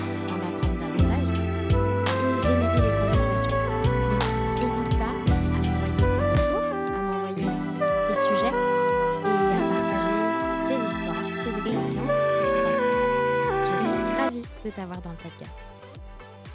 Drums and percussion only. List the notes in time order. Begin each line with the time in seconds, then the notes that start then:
0.28 closed hi-hat
0.63 kick, closed hi-hat
0.99 kick, closed hi-hat
1.35 closed hi-hat
1.70 kick, closed hi-hat
2.06 clap, closed hi-hat
2.42 closed hi-hat
2.77 kick, closed hi-hat
3.13 kick, closed hi-hat
3.49 closed hi-hat
3.84 kick, closed hi-hat
4.20 clap, closed hi-hat
4.57 closed hi-hat
4.91 kick, closed hi-hat
5.27 kick, closed hi-hat
5.64 closed hi-hat
5.99 kick, closed hi-hat
6.35 kick, snare